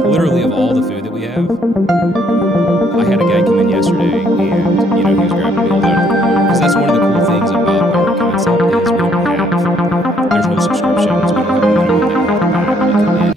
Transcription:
Already playing: string machine G#3 D#4 F4 C5 F5, soft synth lead C5
0.04 acid bass G#3
0.18 acid bass F3
0.31 acid bass F3
0.44 acid bass C4
0.57 acid bass C4
0.70 acid bass C4
1.36 acid bass F3, string machine G3
1.49 acid bass A#3
1.62 acid bass A#3
1.67 string machine D4
1.76 acid bass G3
1.84 string machine A#4
1.89 acid bass F3, soft synth lead F5
2.02 acid bass F3
2.15 acid bass A#3, soft synth lead D5
2.28 acid bass A#3
2.41 acid bass G3
2.55 acid bass F3
2.68 acid bass F3
2.81 acid bass A#3
2.94 acid bass A#3
3.07 acid bass G3
3.20 acid bass F3, soft synth lead C5
3.34 acid bass F3
3.47 acid bass A#3, soft synth lead A#4
3.60 acid bass A#3
3.73 acid bass G3
3.86 acid bass F3
3.99 acid bass F3
4.13 acid bass A#3
4.26 acid bass A#3
4.39 acid bass G3
4.52 acid bass F3
4.65 acid bass F3
4.78 acid bass A#3
4.91 acid bass A#3
5.05 acid bass G3
5.18 acid bass F3
5.31 acid bass F3
5.44 acid bass A#3
5.57 acid bass A#3
5.70 acid bass G3
5.83 acid bass F3, soft synth lead G5
5.97 acid bass F3
6.10 acid bass A#3
6.23 acid bass A#3
6.36 acid bass G3
6.49 acid bass F3
6.62 acid bass F3, soft synth lead F5
6.76 acid bass A#3
6.89 acid bass A#3, soft synth lead D5
7.02 acid bass G3
7.15 acid bass F3
7.28 acid bass F3
7.41 acid bass A#3
7.54 acid bass A#3
7.68 acid bass G3, soft synth lead D5
7.81 acid bass F3
7.94 acid bass F3, soft synth lead C5
8.07 acid bass A#3
8.20 acid bass A#3
8.33 acid bass G3
8.47 acid bass F3, soft synth lead A#4
8.60 acid bass F3
8.73 acid bass A#3
8.86 acid bass A#3
8.99 acid bass F3
9.12 acid bass F3
9.26 acid bass D4
9.39 acid bass G3
9.52 acid bass F3
9.65 acid bass F3
9.78 acid bass F3, string machine G#3
9.91 acid bass F3
10.05 acid bass C4, string machine D#4
10.18 acid bass C4
10.31 acid bass G#3, soft synth lead F5
10.35 string machine C5
10.44 acid bass F3
10.57 acid bass F3, soft synth lead D5
10.70 acid bass C4
10.84 acid bass C4
10.97 acid bass G#3
11.10 acid bass F3
11.23 acid bass F3
11.36 acid bass C4
11.45 string machine F5
11.49 acid bass C4
11.62 acid bass G#3, soft synth lead C5
11.76 acid bass F3
11.89 acid bass F3, soft synth lead A#4
12.02 acid bass C4
12.15 acid bass C4
12.28 acid bass G#3
12.42 acid bass F3
12.55 acid bass F3
12.68 acid bass C4
12.81 acid bass C4
12.94 acid bass G#3
13.07 acid bass F3
13.20 acid bass F3

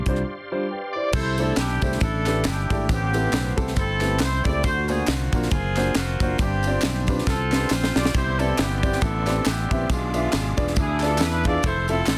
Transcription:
Already playing: tonewheel organ G4 D5 F5 C6
0.06 fingered electric bass C2, grand piano G3 D4 F4 C5, kick, closed hi-hat
0.15 cross-stick
0.52 grand piano G3 D4 F4 C5
0.71 grand piano B4 G5
0.93 grand piano E4 C5, horn section D5
1.13 fingered electric bass C2, grand piano C3, horn section E4 A4 C5, kick, crash, tambourine
1.38 grand piano A3 D4 E4 G4 C5, horn section A4, ride, tambourine
1.56 fingered electric bass B1, horn section D4 E4 G4, snare, clap, ride, tambourine
1.82 fingered electric bass C2, grand piano A3 D4 E4 G4 C5, kick, ride, tambourine
1.92 snare
2.00 fingered electric bass A1, horn section D4 E4 A4, kick, ride, tambourine
2.26 grand piano A3 D4 E4 G4 B4, snare, clap, ride, tambourine
2.44 fingered electric bass G1, horn section D4 E4 G4, snare, clap, ride, tambourine
2.70 fingered electric bass G#1, grand piano A3 D4 E4 G4 D5, kick, ride, tambourine
2.89 fingered electric bass A1, grand piano A2, horn section B3 C4 G4, kick, ride, tambourine
3.13 grand piano A3 C4 E4 G4 B4, ride, tambourine
3.33 fingered electric bass B1, snare, clap, ride, tambourine
3.57 fingered electric bass C2, grand piano A3 C4 E4 G4 A4, kick, ride, tambourine
3.67 snare
3.76 fingered electric bass G1, horn section C4 E4 A4, kick, ride, tambourine
4.00 grand piano A3 C4 E4 G4 B4, snare, clap, ride, tambourine
4.19 fingered electric bass C2, horn section C5, snare, clap, ride, tambourine
4.44 grand piano A3 C4 E4 G4 D5, horn section D5, kick, ride, tambourine
4.63 fingered electric bass D2, grand piano D3, horn section F4 F#4 C5, kick, ride, tambourine
4.88 grand piano A#3 D4 F4 F#4 C5, horn section G#4, ride, tambourine
5.07 fingered electric bass C2, horn section A#3 C4 F#4, snare, clap, ride, tambourine
5.32 fingered electric bass A#1, grand piano A#3 D4 F4 F#4 A#4, kick, ride, tambourine
5.42 snare
5.51 fingered electric bass F#1, horn section C4 F4 G#4, kick, ride, tambourine
5.76 grand piano A#3 D4 F4 F#4 C5, snare, clap, ride, tambourine
5.95 fingered electric bass F1, horn section A#3 C4 F#4, snare, clap, ride, tambourine
6.20 fingered electric bass F#1, grand piano A#3 D4 F4 F#4 C5, kick, ride, tambourine
6.38 fingered electric bass G1, grand piano G2, horn section C4 D4 G4, kick, ride, tambourine
6.63 grand piano C4 D4 G4, ride, tambourine
6.67 grand piano F4 D5
6.81 fingered electric bass B1, snare, clap, ride, tambourine
7.07 grand piano C4 D4 F4 G4 B4, kick, ride, tambourine
7.18 snare
7.26 fingered electric bass C2, horn section C4 F4 A4, kick, snare, tambourine
7.51 grand piano C4 D4 F4 G4 B4, snare, clap, tambourine
7.70 fingered electric bass A#1, horn section C5, snare, clap, tambourine
7.84 snare
7.95 fingered electric bass B1, grand piano C4 D4 F4 G4 D5, horn section D5, snare, tambourine
8.06 snare
8.14 fingered electric bass C2, grand piano C3, tonewheel organ B3 D5 E5 C6, horn section E4 G4 C5, kick, ride, tambourine
8.39 grand piano C4 E4 G4 B4 D5, horn section A4, ride, tambourine
8.58 fingered electric bass G1, horn section B3 E4 G4, snare, clap, ride, tambourine
8.83 grand piano C4 E4 G4 B4 D5, kick, ride, tambourine
8.92 snare
9.01 fingered electric bass A1, horn section D4 E4 A4, kick, ride, tambourine
9.26 grand piano C4 E4 G4 B4 D5, snare, clap, ride, tambourine
9.45 fingered electric bass A1, horn section B3 E4 G4, snare, clap, ride, tambourine
9.71 fingered electric bass A#1, grand piano C4 E4 G4 B4 E5, kick, ride, tambourine
9.89 fingered electric bass B1, grand piano B2, horn section G#3 D4 F4, tonewheel organ G#4 F5 D6, kick, ride, tambourine
10.14 grand piano D4 F4 G#4 B4 E5, ride, tambourine
10.32 fingered electric bass G#1, snare, clap, ride, tambourine
10.57 fingered electric bass E1, grand piano D4 F4 G#4 B4 D5, kick, ride, tambourine
10.67 snare
10.76 fingered electric bass D2, horn section D4 E4 G#4, kick, ride, tambourine
11.00 grand piano D4 F4 G#4 B4 D5, snare, clap, ride, tambourine
11.04 horn section A4
11.18 fingered electric bass E2, horn section B4, snare, clap, ride, tambourine
11.44 grand piano D4 F4 G#4 B4 F5, horn section D5, kick, ride, tambourine
11.63 fingered electric bass F1, horn section E4 A4 C5, tonewheel organ A4 C6, kick, ride, tambourine
11.88 horn section C4 E4 A4, grand piano C4 E4 F4 A4 E5, ride, tambourine
12.06 fingered electric bass A1, snare, clap, ride, tambourine

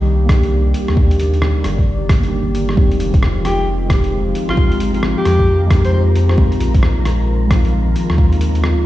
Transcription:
Already playing: sub bass C2, ambient pad D#3 G3 A#3 G4 D5, synth keys A#3 D4 D#4 G4
0.25 synth keys A#3 D4, kick, cross-stick, closed hi-hat
0.30 synth keys D#4 G4
0.43 closed hi-hat
0.74 closed hi-hat
0.88 sub bass D#2, cross-stick
0.95 synth keys A#3 D4 D#4 G4, kick
1.11 closed hi-hat
1.19 closed hi-hat
1.30 synth keys A#3 D4
1.34 synth keys D#4 G4, closed hi-hat
1.42 cross-stick
1.64 sub bass G1, cross-stick, closed hi-hat
1.78 kick
1.87 sub bass G1
2.09 kick, cross-stick, closed hi-hat
2.20 synth keys A#3 D4, closed hi-hat
2.25 synth keys D#4 G4
2.46 sub bass G1
2.55 closed hi-hat
2.69 cross-stick
2.75 sub bass F1, ambient pad F3 G#3 C4 F4, synth keys G#3 C4 D#4 G4, synth texture A#3 A#4, kick
2.91 closed hi-hat
3.00 closed hi-hat
3.10 synth keys G#3 C4, kick
3.14 synth keys D#4 G4, closed hi-hat
3.22 cross-stick
3.45 alto saxophone G4, cross-stick, closed hi-hat
3.86 synth keys G#3 C4
3.90 synth keys D#4 G4, kick, cross-stick, closed hi-hat
4.04 closed hi-hat
4.35 closed hi-hat
4.49 sub bass G#1, alto saxophone F4, cross-stick
4.55 synth keys G#3 C4 D#4 G4, kick
4.72 closed hi-hat
4.80 closed hi-hat
4.90 synth keys G#3 C4
4.94 synth keys D#4 G4, closed hi-hat
5.03 cross-stick
5.17 alto saxophone G4
5.25 sub bass F2, cross-stick, closed hi-hat
5.39 kick
5.66 synth keys G#3 C4
5.70 synth keys D#4 G4, kick, cross-stick, closed hi-hat
5.85 alto saxophone C5, closed hi-hat
5.93 alto saxophone C5
6.16 closed hi-hat
6.29 cross-stick
6.36 sub bass A#1, ambient pad D#3 A#3 F4, synth keys G#3 C4 D#4, kick
6.40 synth keys F4
6.52 closed hi-hat
6.61 closed hi-hat
6.71 synth keys G#3 C4, kick
6.75 synth keys D#4 F4, closed hi-hat
6.83 cross-stick
7.06 cross-stick, closed hi-hat
7.47 synth keys G#3 C4, kick, cross-stick, closed hi-hat
7.52 synth keys D#4 F4
7.65 closed hi-hat
7.96 closed hi-hat
8.10 sub bass D#2, cross-stick
8.16 synth keys G#3 C4 D#4 F4, kick
8.33 closed hi-hat
8.41 closed hi-hat
8.51 synth keys G#3 C4
8.55 synth keys D#4 F4, closed hi-hat
8.64 cross-stick

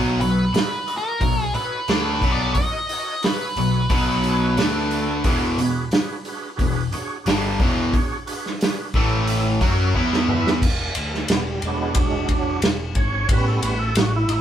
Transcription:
Already playing: picked electric bass B1, overdriven electric guitar B2 F#3 B3, tonewheel organ D#4 F#4 A4 C#5
0.20 picked electric bass B1, overdriven electric guitar B2 F#3, tonewheel organ D#4 F#4 A4 C#5, lead electric guitar B4, open hi-hat
0.53 tonewheel organ D#4 F#4 A4 B4, muted picked electric bass stroke, muted overdriven electric guitar stroke, snare, open hi-hat
0.86 tonewheel organ D#4 F#4 A4 D#5, open hi-hat
0.97 lead electric guitar A#4
1.19 picked electric bass B1, overdriven electric guitar B2 F#3, tonewheel organ D#4 F#4 A4 C#5, kick, open hi-hat
1.44 lead electric guitar G#4
1.54 tonewheel organ D#4 F#4 A4 C#5, lead electric guitar B4, muted picked electric bass stroke, muted overdriven electric guitar stroke, open hi-hat
1.88 picked electric bass D2, overdriven electric guitar D3 A3 D4, tonewheel organ D#4 F#4 A4 C#5, snare, open hi-hat
2.21 picked electric bass B1, overdriven electric guitar B2 F#3 B3, tonewheel organ D#4 F#4 A4 D#5, kick, open hi-hat
2.32 lead electric guitar D5
2.52 tonewheel organ D#4 F#4 A4 C#5, lead electric guitar D#5, kick, open hi-hat
2.89 tonewheel organ D#4 F#4 A4 C#5, open hi-hat
3.21 tonewheel organ D#4 F#4 A4 C#5, lead electric guitar B4, snare, open hi-hat
3.56 picked electric bass B1, overdriven electric guitar B2 F#3, tonewheel organ D#4 F#4 A4 C#5, open hi-hat
3.90 picked electric bass B1, overdriven electric guitar B2 F#3 B3, tonewheel organ D#4 F#4 A4 D#5, kick, open hi-hat
4.23 tonewheel organ D#4 F#4 A4 C#5, open hi-hat
4.56 picked electric bass D2, overdriven electric guitar D3 A3 D4, tonewheel organ A3 D4 A4 D5, snare, open hi-hat
4.91 tonewheel organ A3 D4 A4 D5, open hi-hat
5.24 picked electric bass E1, overdriven electric guitar E2 B2 E3, tonewheel organ D4 F#4 G#4 B4, kick, open hi-hat
5.58 picked electric bass E1, overdriven electric guitar E2 B2, tonewheel organ D4 F#4 G#4 B4, open hi-hat
5.91 tonewheel organ D4 F#4 G#4 B4, muted picked electric bass stroke, muted overdriven electric guitar stroke, snare, open hi-hat
6.25 tonewheel organ D4 F#4 G#4 B4, open hi-hat
6.56 picked electric bass E1, tonewheel organ D4 F#4 G#4 B4, kick, open hi-hat
6.61 overdriven electric guitar E2 B2
6.92 tonewheel organ D4 F#4 G#4 C#5, muted picked electric bass stroke, muted overdriven electric guitar stroke, open hi-hat
7.24 picked electric bass G1, overdriven electric guitar G2 D3, tonewheel organ D4 F#4 G#4 B4, snare, open hi-hat
7.28 overdriven electric guitar G3
7.57 picked electric bass E1, overdriven electric guitar E2, tonewheel organ D4 F#4 G#4 B4, kick, open hi-hat
7.62 overdriven electric guitar B2 E3
7.91 tonewheel organ D4 F#4 G#4 C#5, kick, open hi-hat
8.26 tonewheel organ D4 F#4 G#4 B4, open hi-hat
8.46 snare
8.61 tonewheel organ D4 F#4 G#4 B4, snare, open hi-hat
8.94 picked electric bass A1, overdriven electric guitar A2 E3 A3, tonewheel organ A3 E4 A4 E5, kick, open hi-hat
9.27 open hi-hat
9.61 picked electric bass F#2, overdriven electric guitar F#3 C#4 F#4, tonewheel organ D#4 F#4 A4 C#5, kick, open hi-hat
9.94 picked electric bass E2, overdriven electric guitar E3 B3 E4, tonewheel organ B3 E4 B4 E5, kick
10.13 snare
10.26 tonewheel organ B3 E4 B4 E5, mid tom
10.47 snare
10.62 picked electric bass E1, kick, crash
10.95 picked electric bass D2, ride
11.14 snare
11.28 picked electric bass E1, tonewheel organ B3, snare, ride
11.48 tonewheel organ G3
11.62 picked electric bass E1, tonewheel organ G#3, ride
11.67 tonewheel organ F#3 B3 D4
11.95 picked electric bass E1, kick, ride
11.99 tonewheel organ G#3
12.29 picked electric bass E1, kick, ride
12.62 picked electric bass E1, snare, ride
12.95 picked electric bass G#1, tonewheel organ C#5, kick, ride
13.29 picked electric bass A1, tonewheel organ G3 B3 C#4 B4, kick, ride
13.47 tonewheel organ A4
13.63 picked electric bass A1, tonewheel organ B4, ride
13.79 tonewheel organ A4
13.95 picked electric bass A1, tonewheel organ F#4, snare, ride
14.16 tonewheel organ E4
14.29 picked electric bass A1, tonewheel organ D#4, ride
14.33 tonewheel organ E4

